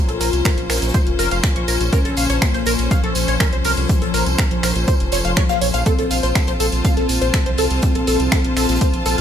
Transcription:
Already playing: F3 C#4 F4 A#4 C5
0.08 A#1 A4, closed hi-hat
0.21 A#1 A#4, open hi-hat, tambourine, shaker
0.33 C2, closed hi-hat, tambourine
0.45 A#4, finger snap, kick, snare, closed hi-hat, tambourine, shaker
0.58 A#1, closed hi-hat
0.70 A#1 A#4, finger snap, snare, open hi-hat, tambourine, shaker
0.76 snare, shaker
0.82 A#1, snare, closed hi-hat, tambourine, shaker
0.88 snare, shaker
0.94 C5, kick, closed hi-hat, tambourine, shaker
1.07 F1, closed hi-hat
1.19 F1 A#4, open hi-hat, tambourine, shaker
1.31 F1 F5, closed hi-hat, tambourine
1.44 finger snap, kick, snare, closed hi-hat, shaker
1.56 A#1 C#6, closed hi-hat
1.68 A#1 A#4, open hi-hat, tambourine, shaker
1.81 A#1, closed hi-hat, tambourine
1.93 C#4 A4 A#4, kick, closed hi-hat, shaker
2.05 A#1 A4, closed hi-hat
2.17 A#1 F5, open hi-hat, tambourine, shaker
2.29 A#1 C#5, closed hi-hat, tambourine
2.42 A#3, finger snap, kick, snare, closed hi-hat, tambourine, shaker
2.54 A#1 C5, closed hi-hat
2.66 A#1 A#4, open hi-hat, tambourine, shaker
2.78 A#1, closed hi-hat, tambourine
2.91 F3 F5, kick, closed hi-hat, tambourine, shaker
3.04 A#1 A4, snare, closed hi-hat
3.15 A#1, snare, open hi-hat, tambourine, shaker
3.28 A#1 C#5, closed hi-hat, tambourine
3.40 A#4, finger snap, kick, snare, closed hi-hat, shaker
3.53 C2 C5, closed hi-hat
3.64 C2 A#4, open hi-hat, tambourine
3.77 C2, closed hi-hat, tambourine
3.89 kick, closed hi-hat, tambourine, shaker
4.02 A#1 A4, closed hi-hat
4.14 A#1 A#4, open hi-hat, tambourine, shaker
4.26 C2, closed hi-hat, tambourine
4.38 A#4, finger snap, kick, snare, closed hi-hat, tambourine, shaker
4.51 A#1, closed hi-hat
4.63 A#1 A#4, finger snap, open hi-hat, tambourine, shaker
4.76 A#1, closed hi-hat, tambourine
4.88 C5, kick, closed hi-hat, tambourine, shaker
5.00 F1, closed hi-hat
5.12 F1 C#5, snare, open hi-hat, tambourine, shaker
5.25 F1 F5, closed hi-hat, tambourine
5.37 C#5, finger snap, kick, closed hi-hat, shaker
5.49 A#1 F5, snare, closed hi-hat, shaker
5.61 A#1 C#5, closed hi-hat, open hi-hat, tambourine
5.74 A#1 F5, closed hi-hat, tambourine, shaker
5.86 C4 F4 A4, kick, closed hi-hat, shaker
5.99 A#1 A4, closed hi-hat
6.11 A#1 F5, open hi-hat, tambourine, shaker
6.23 A#1 C5, closed hi-hat, tambourine
6.35 C4, finger snap, kick, snare, closed hi-hat, tambourine, shaker
6.40 A5
6.47 A#1 C5, closed hi-hat
6.60 A#1 A4, open hi-hat, tambourine, shaker
6.72 A#1, closed hi-hat, tambourine
6.84 C4 F5, kick, closed hi-hat, tambourine, shaker
6.97 A#1 A4, snare, closed hi-hat
7.09 A#1, snare, open hi-hat, tambourine, shaker
7.22 A#1 C5, closed hi-hat, tambourine
7.34 A4, finger snap, kick, snare, closed hi-hat, tambourine, shaker
7.46 C2 C5, closed hi-hat
7.57 C2 A4, open hi-hat, tambourine
7.70 C2, closed hi-hat, tambourine
7.82 kick, closed hi-hat, tambourine, shaker
7.95 A#1 A4, closed hi-hat
8.07 A#1 A4, open hi-hat, tambourine, shaker
8.19 C2, closed hi-hat, tambourine
8.32 A4, finger snap, kick, snare, closed hi-hat, tambourine, shaker
8.44 A#1, closed hi-hat
8.57 A#1 A4, finger snap, snare, open hi-hat, tambourine, shaker
8.63 snare, shaker
8.69 A#1, snare, closed hi-hat, tambourine, shaker
8.76 snare, shaker
8.81 C5, kick, closed hi-hat, tambourine, shaker
8.94 A#1, closed hi-hat
9.06 A#1 A4, open hi-hat, tambourine, shaker

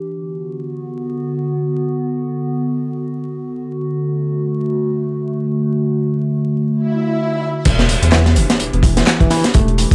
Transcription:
0.10 D3 B3 F#4
3.88 A3
6.71 swell
7.65 E1 E3 D4 G4, kick, closed hi-hat, crash, impact
7.79 snare, closed hi-hat
7.89 closed hi-hat, open hi-hat
8.02 E2 E3, closed hi-hat
8.12 E3, snare, clap, closed hi-hat
8.26 snare, closed hi-hat
8.36 E1 E3, closed hi-hat, open hi-hat
8.50 snare, closed hi-hat
8.60 E1, closed hi-hat
8.73 E1 B3, closed hi-hat
8.83 E3, kick, closed hi-hat, open hi-hat
8.97 E3, snare, closed hi-hat
9.07 snare, clap, closed hi-hat
9.20 E1 E3, kick, closed hi-hat
9.30 E3, snare, open hi-hat
9.44 B3, snare, closed hi-hat
9.54 E1 A3, kick, closed hi-hat
9.68 closed hi-hat
9.78 closed hi-hat, open hi-hat
9.91 E2, kick

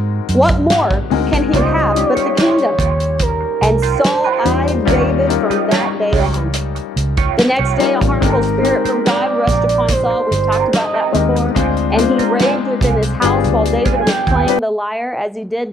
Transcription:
Already playing: G#2 G#3 C4 D#4 F#4 A#4
0.28 F#2, closed hi-hat
0.48 kick, closed hi-hat
0.70 G#2 F#5, snare, closed hi-hat
0.91 kick
1.10 D2 G#3 C4 D#4 F#4 A#4 G#5, open hi-hat
1.33 kick, closed hi-hat
1.52 C#2 G3 C#4 D#4 F4 G4 C5 D#5, kick, closed hi-hat
1.75 muted clean electric guitar stroke
1.93 G3 C#4 D#4 F4 G4, muted clean electric guitar stroke, closed hi-hat
2.12 G4 C#5
2.16 F4, muted fingered electric bass stroke, closed hi-hat
2.36 F4 G4 C5 C#5, snare, closed hi-hat
2.57 muted clean electric guitar stroke, closed hi-hat
2.78 D#2 F4 G4 C5, kick, closed hi-hat
2.99 muted clean electric guitar stroke, closed hi-hat
3.19 A#4, muted clean electric guitar stroke, kick, closed hi-hat
3.41 muted clean electric guitar stroke
3.62 C2, closed hi-hat
3.82 F4 G4 C5, closed hi-hat
4.04 C5, muted clean electric guitar stroke, snare, closed hi-hat
4.24 F4 G4 C5
4.43 E2 G3 C#4 D#4 F4 C5, muted clean electric guitar stroke, closed hi-hat
4.66 muted clean electric guitar stroke, closed hi-hat
4.85 D#2 G3 C#4 D#4 F4 G4 A#4 C#5, kick, closed hi-hat
5.08 muted clean electric guitar stroke
5.27 G3 C#4 D#4 F4 A#4, muted clean electric guitar stroke, closed hi-hat
5.50 F4 G4 D#5, muted fingered electric bass stroke, closed hi-hat
5.70 F4 G4 C#5, snare, closed hi-hat
5.91 muted clean electric guitar stroke
6.12 C#2 F4 G4 C#5, kick, open hi-hat
6.33 muted clean electric guitar stroke, closed hi-hat
6.53 muted clean electric guitar stroke, closed hi-hat
6.75 muted clean electric guitar stroke, closed hi-hat
6.96 C#2, closed hi-hat
7.17 F4 G4 C#5, kick, closed hi-hat
7.38 muted fingered electric bass stroke, muted clean electric guitar stroke, snare, closed hi-hat
7.59 C2 F4 G4 C#5
7.78 G3 C#4 D#4 F4 A#4, muted clean electric guitar stroke, snare, closed hi-hat
8.01 A1, muted clean electric guitar stroke, kick, closed hi-hat
8.20 G#1 G#3 C4 D#4 G4 A#4, kick, closed hi-hat
8.43 muted clean electric guitar stroke, closed hi-hat
8.62 G#3 C4 D#4 G4 C5, muted clean electric guitar stroke, closed hi-hat
8.84 C4 G4 C5, muted fingered electric bass stroke, closed hi-hat
9.05 C4 G4 A#4 D5, snare, closed hi-hat
9.26 muted clean electric guitar stroke
9.47 A#1 C4 G4 A#4, kick, closed hi-hat
9.68 muted clean electric guitar stroke, closed hi-hat
9.88 C5, muted clean electric guitar stroke, kick, closed hi-hat
10.10 muted clean electric guitar stroke
10.31 G1, closed hi-hat
10.52 C4 G4 A#4, closed hi-hat
10.72 D#5, muted clean electric guitar stroke, snare, closed hi-hat
10.93 C4 G4 A#4
11.12 D#2 G#3 C4 D#4 G4 A#4, muted clean electric guitar stroke, closed hi-hat
11.35 muted clean electric guitar stroke, closed hi-hat
11.55 D2 G#3 C4 D4 F4 G#4 C5, kick, closed hi-hat
11.77 muted clean electric guitar stroke, closed hi-hat
11.96 G#3 C4 D4 F4 C5, muted clean electric guitar stroke, closed hi-hat
12.18 C4 F4 A#4, muted fingered electric bass stroke, closed hi-hat
12.39 C4 F4 G#4, snare, closed hi-hat
12.62 muted clean electric guitar stroke
12.81 C2 C4 F4 G#4, kick, closed hi-hat
13.02 muted clean electric guitar stroke, closed hi-hat
13.21 G1 G3 B3 D4 F4 G#4, muted clean electric guitar stroke, closed hi-hat
13.44 D2, muted clean electric guitar stroke, closed hi-hat
13.65 closed hi-hat
13.85 B3 F4 G#4, kick, closed hi-hat
14.01 G#5
14.06 G5, muted fingered electric bass stroke, snare, closed hi-hat
14.27 D#2 B3 F4 G#4, kick, closed hi-hat
14.46 G3 B3 D4 F4 B4, muted clean electric guitar stroke, closed hi-hat

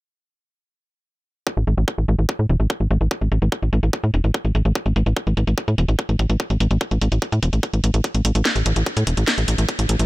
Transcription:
1.47 kick
1.57 A1, closed hi-hat
1.67 A1, closed hi-hat
1.77 A1, closed hi-hat
1.88 kick
1.98 A1, closed hi-hat
2.08 A1, closed hi-hat
2.19 A1, closed hi-hat
2.29 kick
2.39 A2, closed hi-hat
2.49 E1, closed hi-hat
2.60 A1, closed hi-hat
2.70 kick
2.80 A1, closed hi-hat
2.91 A1, closed hi-hat
3.01 A1, closed hi-hat
3.11 kick, closed hi-hat
3.21 A1, closed hi-hat
3.32 A1, closed hi-hat
3.42 A1, closed hi-hat
3.52 kick, closed hi-hat
3.62 A1, closed hi-hat
3.73 A1, closed hi-hat
3.83 A1, closed hi-hat
3.93 kick, closed hi-hat
4.04 A2, closed hi-hat
4.14 E1, closed hi-hat
4.24 A1, closed hi-hat
4.34 kick, closed hi-hat
4.45 A1, closed hi-hat
4.55 A1, closed hi-hat
4.65 A1, closed hi-hat
4.75 kick, closed hi-hat
4.86 A1, closed hi-hat
4.96 A1, closed hi-hat
5.06 A1, closed hi-hat
5.17 kick, closed hi-hat
5.27 A1, closed hi-hat
5.37 A1, closed hi-hat
5.47 A1, closed hi-hat
5.58 kick, closed hi-hat
5.68 A2, closed hi-hat
5.78 E1, closed hi-hat
5.88 A1, closed hi-hat
5.99 kick, closed hi-hat
6.09 A1, closed hi-hat
6.19 A1, closed hi-hat
6.30 A1, closed hi-hat
6.40 kick, closed hi-hat
6.50 A1, closed hi-hat
6.60 A1, closed hi-hat
6.71 A1, closed hi-hat
6.81 kick, closed hi-hat
6.91 A1, closed hi-hat
7.01 A1, closed hi-hat
7.12 A1, closed hi-hat
7.22 kick, closed hi-hat
7.32 A2, closed hi-hat
7.43 E1, closed hi-hat
7.53 A1, closed hi-hat
7.63 kick, closed hi-hat
7.73 A1, closed hi-hat
7.84 A1, closed hi-hat
7.94 A1, closed hi-hat
8.04 kick, closed hi-hat
8.14 A1, closed hi-hat
8.25 A1, closed hi-hat
8.35 A1, closed hi-hat
8.45 kick, snare, closed hi-hat
8.56 A1, closed hi-hat
8.66 A1, closed hi-hat
8.76 A1, closed hi-hat
8.86 kick, closed hi-hat
8.97 A2, closed hi-hat
9.07 E1, closed hi-hat
9.17 A1, closed hi-hat
9.28 kick, snare, closed hi-hat
9.38 A1, closed hi-hat
9.48 A1, closed hi-hat
9.58 A1, closed hi-hat
9.69 kick, closed hi-hat
9.79 A1, closed hi-hat
9.89 A1, closed hi-hat
9.99 A1, closed hi-hat

